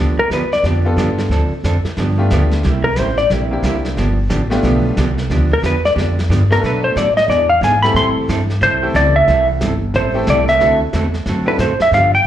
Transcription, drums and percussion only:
0.31 snare, hi-hat pedal
0.52 snare
0.64 brush sweep, snare
0.98 snare, hi-hat pedal
1.18 snare
1.31 brush sweep, snare
1.64 snare, hi-hat pedal
1.85 snare
1.97 brush sweep, snare
2.30 snare, hi-hat pedal
2.51 snare
2.63 brush sweep, snare
2.96 snare, hi-hat pedal
3.17 snare
3.30 brush sweep, snare
3.63 snare, hi-hat pedal
3.85 snare
3.97 brush sweep, snare
4.30 snare, hi-hat pedal
4.51 snare
4.63 brush sweep, snare
4.97 snare, hi-hat pedal
5.18 snare
5.30 brush sweep, snare
5.64 snare, hi-hat pedal
5.85 snare
5.98 brush sweep, snare
6.19 snare
6.31 snare, hi-hat pedal
6.51 snare
6.64 brush sweep, snare
6.97 snare, hi-hat pedal
7.17 snare
7.30 brush sweep, snare
7.63 snare, hi-hat pedal
7.84 snare
7.96 brush sweep, snare
8.29 snare, hi-hat pedal
8.50 snare
8.61 brush sweep, snare
8.95 snare, hi-hat pedal
9.28 brush sweep, snare
9.61 snare, hi-hat pedal
9.94 brush sweep, snare
10.27 snare, hi-hat pedal
10.48 snare
10.60 brush sweep, snare
10.93 snare, hi-hat pedal
11.14 snare
11.26 brush sweep, snare
11.59 snare, hi-hat pedal
11.80 snare
11.93 brush sweep, snare

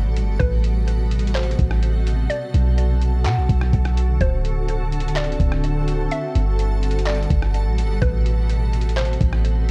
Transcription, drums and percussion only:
0.16 closed hi-hat
0.40 kick, closed hi-hat
0.64 closed hi-hat
0.88 closed hi-hat
1.11 closed hi-hat
1.19 closed hi-hat
1.27 closed hi-hat
1.35 clap, closed hi-hat
1.43 closed hi-hat
1.51 closed hi-hat
1.59 kick, closed hi-hat
1.71 cross-stick
1.83 closed hi-hat
2.07 closed hi-hat
2.30 closed hi-hat
2.54 closed hi-hat
2.78 closed hi-hat
3.02 closed hi-hat
3.25 clap, closed hi-hat
3.49 kick, closed hi-hat
3.61 cross-stick
3.73 kick, closed hi-hat
3.85 cross-stick, closed hi-hat
3.97 closed hi-hat
4.21 kick, closed hi-hat
4.45 closed hi-hat
4.68 closed hi-hat
4.92 closed hi-hat
5.00 closed hi-hat
5.08 closed hi-hat
5.16 clap, closed hi-hat
5.24 closed hi-hat
5.32 closed hi-hat
5.40 kick, closed hi-hat
5.52 cross-stick
5.64 closed hi-hat
5.88 closed hi-hat
6.11 closed hi-hat
6.35 closed hi-hat
6.59 closed hi-hat
6.83 closed hi-hat
6.91 closed hi-hat
6.99 closed hi-hat
7.06 clap, closed hi-hat
7.15 closed hi-hat
7.23 closed hi-hat
7.30 kick, closed hi-hat
7.42 cross-stick
7.54 closed hi-hat
7.78 closed hi-hat
8.02 kick, closed hi-hat
8.26 closed hi-hat
8.50 closed hi-hat
8.73 closed hi-hat
8.81 closed hi-hat
8.89 closed hi-hat
8.97 clap, closed hi-hat
9.05 closed hi-hat
9.13 closed hi-hat
9.21 kick, closed hi-hat
9.33 cross-stick
9.45 closed hi-hat

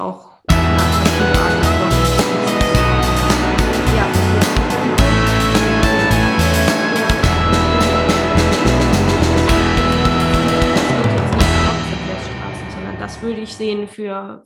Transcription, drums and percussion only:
0.50 kick, closed hi-hat, tambourine
0.79 closed hi-hat, tambourine
0.92 closed hi-hat
1.05 snare, closed hi-hat, tambourine
1.34 kick, closed hi-hat, tambourine
1.49 snare
1.63 closed hi-hat, tambourine
1.90 closed hi-hat, tambourine
2.05 closed hi-hat
2.18 snare, closed hi-hat, tambourine
2.47 closed hi-hat
2.61 kick, closed hi-hat
2.74 kick, closed hi-hat, tambourine
3.03 closed hi-hat, tambourine
3.17 closed hi-hat
3.30 snare, closed hi-hat, tambourine
3.58 kick, closed hi-hat, tambourine
3.73 snare, closed hi-hat
3.87 closed hi-hat, tambourine
4.14 closed hi-hat, tambourine
4.41 snare, closed hi-hat, tambourine
4.57 kick
4.70 closed hi-hat
4.98 kick, crash, tambourine
5.27 closed hi-hat, tambourine
5.40 closed hi-hat
5.55 snare, closed hi-hat, tambourine
5.83 kick, closed hi-hat, tambourine
5.98 snare
6.11 closed hi-hat, tambourine
6.39 closed hi-hat, tambourine
6.54 closed hi-hat
6.68 snare, closed hi-hat, tambourine
6.96 closed hi-hat
7.09 kick, closed hi-hat
7.23 kick, snare, tambourine
7.53 snare
7.80 snare, tambourine
8.09 snare, tambourine
8.37 snare, tambourine
8.51 snare
8.66 snare
8.80 snare
8.93 snare, tambourine
9.08 snare
9.22 snare, tambourine
9.36 snare
9.49 kick, crash, tambourine
9.77 kick, crash
9.92 crash
10.05 kick, crash
10.20 crash
10.34 kick, crash
10.48 crash
10.62 kick, crash
10.76 snare
10.90 high tom
11.04 mid tom
11.18 mid tom
11.33 floor tom
11.41 kick, snare, crash

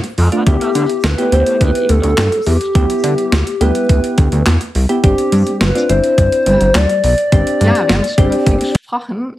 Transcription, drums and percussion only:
0.04 closed hi-hat
0.18 open hi-hat
0.32 closed hi-hat
0.47 kick, closed hi-hat
0.61 closed hi-hat
0.75 closed hi-hat
0.89 closed hi-hat
1.04 snare, closed hi-hat
1.18 closed hi-hat
1.32 closed hi-hat
1.46 closed hi-hat
1.61 kick, closed hi-hat
1.75 closed hi-hat
1.89 closed hi-hat
2.03 closed hi-hat
2.18 snare, clap, closed hi-hat
2.32 closed hi-hat
2.46 open hi-hat
2.61 closed hi-hat
2.75 kick, closed hi-hat
2.90 closed hi-hat
3.04 closed hi-hat
3.18 closed hi-hat
3.32 snare, closed hi-hat
3.47 closed hi-hat
3.61 closed hi-hat
3.75 closed hi-hat
3.89 kick, closed hi-hat
4.04 closed hi-hat
4.18 kick, closed hi-hat
4.32 closed hi-hat
4.46 snare, clap, closed hi-hat
4.61 closed hi-hat
4.75 open hi-hat
4.89 closed hi-hat
5.04 kick, closed hi-hat
5.18 closed hi-hat
5.32 closed hi-hat
5.47 closed hi-hat
5.61 snare, closed hi-hat
5.75 closed hi-hat
5.89 closed hi-hat
6.04 closed hi-hat
6.18 kick, closed hi-hat
6.32 closed hi-hat
6.46 closed hi-hat
6.61 closed hi-hat
6.75 snare, clap, closed hi-hat
6.89 closed hi-hat
7.04 open hi-hat
7.18 closed hi-hat
7.32 kick, closed hi-hat
7.47 closed hi-hat
7.61 closed hi-hat
7.75 closed hi-hat
7.89 snare, closed hi-hat
8.04 closed hi-hat
8.18 kick, closed hi-hat
8.32 closed hi-hat
8.46 kick, closed hi-hat
8.61 closed hi-hat

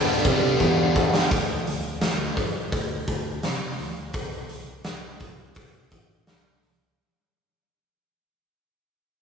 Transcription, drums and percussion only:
0.25 kick
0.60 kick
0.96 kick
1.14 snare
1.31 kick, open hi-hat
1.67 open hi-hat
2.01 snare, open hi-hat
2.37 kick, open hi-hat
2.72 kick, open hi-hat
3.08 kick, open hi-hat
3.43 snare, open hi-hat
3.79 open hi-hat
4.13 kick, open hi-hat
4.49 open hi-hat
4.84 snare, open hi-hat
5.20 kick, open hi-hat
5.55 kick, open hi-hat
5.91 kick, open hi-hat
6.27 snare, open hi-hat
6.63 open hi-hat

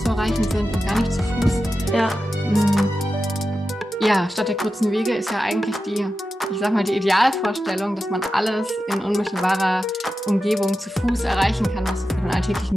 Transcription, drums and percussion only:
0.05 kick, closed hi-hat
0.28 closed hi-hat
0.36 closed hi-hat
0.43 closed hi-hat
0.51 kick, closed hi-hat
0.74 kick, closed hi-hat
0.81 closed hi-hat
0.89 closed hi-hat
0.96 clap, closed hi-hat
1.19 kick
1.42 kick, closed hi-hat
1.65 closed hi-hat
1.72 closed hi-hat
1.80 closed hi-hat
1.87 closed hi-hat
1.99 cross-stick
2.10 clap, closed hi-hat
2.33 closed hi-hat
2.55 closed hi-hat, open hi-hat
2.61 closed hi-hat
2.67 closed hi-hat
2.73 closed hi-hat
2.78 clap, closed hi-hat
3.01 closed hi-hat
3.24 closed hi-hat
3.30 closed hi-hat
3.36 closed hi-hat
3.41 closed hi-hat
3.69 closed hi-hat
3.81 cross-stick
3.92 closed hi-hat
4.04 clap
4.14 closed hi-hat
4.37 closed hi-hat
4.60 clap, closed hi-hat
4.83 closed hi-hat
5.05 closed hi-hat
5.28 clap, closed hi-hat
5.51 closed hi-hat
5.63 cross-stick
5.74 clap, closed hi-hat
5.96 closed hi-hat
6.19 closed hi-hat
6.31 closed hi-hat
6.42 clap, closed hi-hat
6.65 closed hi-hat
6.87 closed hi-hat
7.10 closed hi-hat
7.33 closed hi-hat
7.45 cross-stick
7.55 closed hi-hat
7.68 clap
7.78 closed hi-hat
8.01 closed hi-hat
8.24 clap, closed hi-hat
8.46 closed hi-hat
8.69 closed hi-hat
8.92 clap, closed hi-hat
9.15 closed hi-hat
9.27 cross-stick
9.37 clap, closed hi-hat
9.43 closed hi-hat
9.49 closed hi-hat
9.55 closed hi-hat
9.60 closed hi-hat
9.83 closed hi-hat
9.89 closed hi-hat
9.95 closed hi-hat
10.00 closed hi-hat
10.05 clap, closed hi-hat
10.11 closed hi-hat
10.17 closed hi-hat
10.23 closed hi-hat
10.28 closed hi-hat
10.51 closed hi-hat
10.57 closed hi-hat
10.63 closed hi-hat
10.68 closed hi-hat
10.74 closed hi-hat
10.96 kick, closed hi-hat
11.08 cross-stick
11.19 closed hi-hat
11.31 clap
11.42 kick, closed hi-hat
11.65 kick, closed hi-hat
11.87 clap, closed hi-hat
12.10 kick, closed hi-hat
12.33 kick, closed hi-hat
12.55 clap, closed hi-hat

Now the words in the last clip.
zu erreichen sind und gar nicht zu Fuß. Ja. Mhm. Ja, statt der kurzen Wege ist ja eigentlich die ich sag mal, die Idealvorstellung, dass man alles in unmittelbarer Umgebung zu Fuß erreichen kann, was für den alltäglichen